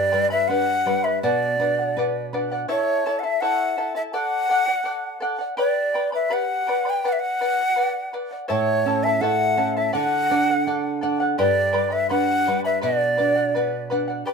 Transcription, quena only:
0.00 0.31 D5 loud
0.31 0.49 E5 loud
0.48 1.06 F#5 loud
1.04 1.22 E5 medium
1.23 2.28 D5 medium
2.70 3.21 C#5 loud
3.19 3.26 F#5 medium
3.24 3.42 E5 loud
3.41 3.95 F#5 loud
3.96 4.02 E5 medium
4.14 5.19 F#5 loud
5.59 6.10 D5 medium
6.15 6.35 E5 medium
6.33 6.91 F#5 loud
6.90 7.10 G5 loud
7.09 7.21 E5 medium
7.09 7.14 F#5 loud
7.20 8.14 F#5 loud
8.49 9.05 C#5 medium
9.04 9.23 E5 medium
9.21 9.79 F#5 loud
9.77 9.94 E5 medium
9.95 10.99 F#5 loud
11.39 11.94 D5 medium
11.92 12.10 E5 medium
12.10 12.61 F#5 loud
12.65 12.82 E5 medium
12.83 13.87 D5 loud
14.26 14.33 B4 medium

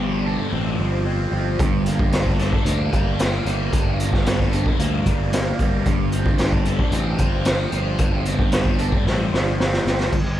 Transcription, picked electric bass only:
0.00 0.37 G1 medium
0.53 0.75 A1 medium
0.79 1.25 G1 medium
1.32 1.55 G1 medium
1.60 2.51 G1 medium
2.66 2.88 D2 medium
2.93 3.38 G1 medium
3.45 3.68 G1 medium
3.73 4.64 G1 medium
4.79 5.02 D2 medium
5.06 5.52 G1 medium
5.59 5.82 G1 medium
5.86 6.77 G1 medium
6.92 7.15 A1 medium
7.19 7.65 G1 medium
7.73 7.95 G1 medium
7.99 8.90 G1 medium
9.05 9.28 A1 medium
9.32 9.78 G1 medium
9.85 10.08 G1 medium
10.12 10.39 G1 medium

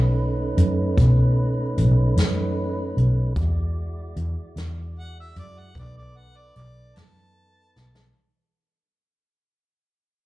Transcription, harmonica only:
4.99 5.16 F#5 medium
5.20 5.37 E5 medium
5.39 5.61 D5 medium
5.59 5.76 F#5 medium
5.79 5.96 D5 medium
5.98 6.18 D5 medium
6.17 6.39 F#5 medium
6.37 6.55 D5 medium
6.57 6.98 D5 medium
6.97 8.12 A5 medium

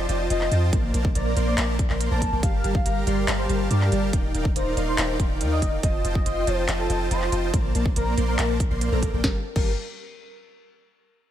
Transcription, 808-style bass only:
0.09 0.28 F1 loud
0.30 0.49 F1 loud
0.52 0.71 F2 loud
0.73 0.92 A#1 loud
0.94 1.13 A#1 medium
1.15 1.34 A#1 loud
1.36 1.56 A#1 loud
1.58 1.88 A#1 loud
1.90 2.09 A#1 loud
2.11 2.30 A#1 loud
2.32 2.41 A#1 loud
2.43 2.62 G1 loud
2.64 2.83 G1 loud
2.86 3.05 G1 loud
3.07 3.26 G1 loud
3.28 3.47 G1 loud
3.49 3.69 G1 loud
3.71 3.90 G2 loud
3.92 4.11 G1 loud
4.35 4.54 D#1 loud
4.56 4.75 D#1 loud
4.77 4.96 D#1 loud
4.98 5.17 D#1 loud
5.20 5.42 D#1 loud
5.41 5.64 D#2 loud
5.62 5.81 D#1 loud
5.83 6.03 F1 loud
6.05 6.24 F1 loud
6.26 6.45 F1 loud
6.47 6.66 F1 loud
6.68 6.88 F1 loud
6.90 7.09 F1 loud
7.11 7.30 F1 loud
7.32 7.51 F1 loud
7.54 7.73 A#1 loud
7.75 7.94 A#1 loud
7.96 8.15 A#1 loud
8.18 8.37 A#1 loud
8.39 8.69 A#1 loud
8.71 8.90 A#1 loud
8.92 9.11 A#1 loud
9.13 9.22 A#1 loud
9.24 9.36 G1 loud
9.56 9.76 G1 loud

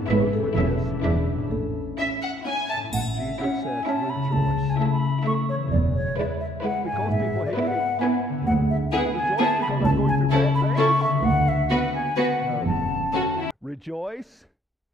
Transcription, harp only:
0.00 0.50 G#2 soft
0.00 0.52 B3 soft
0.00 0.47 E4 soft
0.06 0.56 G#4 soft
0.39 0.84 E2 soft
0.43 0.99 C#4 soft
0.48 0.93 E4 soft
0.52 1.03 A4 soft
0.85 1.44 E2 soft
0.90 1.46 D4 soft
0.94 1.41 E4 soft
0.99 1.51 B4 soft
1.33 2.74 A2 soft
1.38 2.79 C#4 soft
1.43 2.83 E4 soft
1.47 2.88 A4 soft
2.76 4.26 A2 soft
2.80 4.18 C#4 soft
2.85 4.23 E4 soft
2.89 4.27 A4 soft
4.15 5.65 C#3 soft
4.19 5.67 C#4 soft
4.24 5.61 E4 soft
4.28 5.71 A4 soft
5.54 7.03 E3 soft
5.58 6.95 B3 soft
5.63 7.00 E4 soft
5.67 8.41 G#4 soft
6.92 8.40 G#2 soft
6.96 8.32 B3 soft
7.01 8.37 E4 soft
7.05 9.85 B4 soft
8.29 9.78 D3 soft
8.33 9.80 B3 soft
8.38 9.75 E4 soft
8.42 9.84 G#4 soft
9.67 11.16 C#3 soft
9.71 11.19 C#4 soft
9.76 11.21 E4 soft
9.80 11.23 A4 soft
11.05 12.58 D3 soft
11.10 12.61 B3 soft
11.14 12.63 F#4 soft
11.19 12.65 B4 soft
12.47 13.43 E3 soft
12.52 13.51 C#4 soft
12.56 13.51 E4 soft
12.61 13.51 A4 soft
13.44 13.51 E3 soft

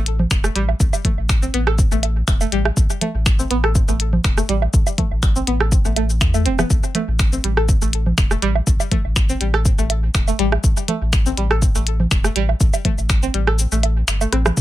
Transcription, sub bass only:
0.00 0.26 A1 medium
0.31 0.49 E1 medium
0.56 0.74 A1 loud
0.80 0.90 A1 loud
1.18 1.49 A1 medium
1.54 1.86 A1 loud
1.92 2.23 A1 loud
2.28 2.46 E1 loud
2.52 2.71 A1 loud
2.77 2.86 A1 loud
3.15 3.46 A1 medium
3.51 3.83 A1 medium
3.88 4.19 A1 medium
4.24 4.43 E1 medium
4.49 4.67 A1 loud
4.74 4.83 A1 loud
5.11 5.42 A1 medium
5.47 5.79 A1 loud
5.85 6.23 A1 medium
6.21 6.47 E2 medium
6.46 6.64 E1 loud
6.70 6.80 A1 medium
7.08 7.39 A1 medium
7.44 7.76 A1 loud
7.82 8.13 A1 medium
8.18 8.36 E1 loud
8.42 8.61 A1 loud
8.67 8.77 A1 loud
9.05 9.36 A1 medium
9.41 9.73 A1 loud
9.78 10.10 A1 medium
10.15 10.33 E1 medium
10.39 10.58 A1 loud
10.64 10.73 A1 medium
11.02 11.33 A1 medium
11.38 11.70 A1 loud
11.75 12.06 A1 medium
12.11 12.30 E1 loud
12.36 12.54 A1 loud
12.60 12.70 A1 loud
12.98 13.29 A1 medium
13.34 13.66 A1 loud
13.72 14.03 A1 medium
14.08 14.26 G1 medium
14.33 14.51 A1 loud
14.57 14.61 A1 loud

